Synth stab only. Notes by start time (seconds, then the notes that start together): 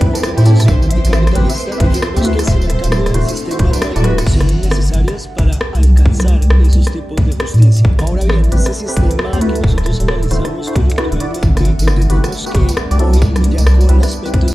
0.01 C4 E4 B4
0.37 C4 E4 C5
0.46 C4 G4 A4
1.35 C4 G4 B4
1.72 C4 G4 B4
1.80 C4 G4 B4
2.17 C4 G4 C5
2.25 E4 F#4 B4
3.14 E4 F#4 C5
3.51 E4 F#4 C5
3.59 E4 F#4 C5
3.96 E4 F#4 D5
4.04 E4 F#4 B4
8.52 C4 G4 B4
8.88 C4 G4 B4
8.96 C4 G4 B4
9.33 C4 G4 C5
9.41 E4 F#4 B4
10.31 E4 F#4 C5
10.67 E4 F#4 C5
10.98 E4 F#4 B4
11.20 E4 F#4 D5
12.10 F#4 G4 B4
12.46 F#4 G4 B4
12.54 F#4 G4 B4
12.91 F#4 G4 D5
12.99 C4 E4 A4
13.89 C4 E4 B4
14.25 C4 E4 B4
14.34 C4 E4 B4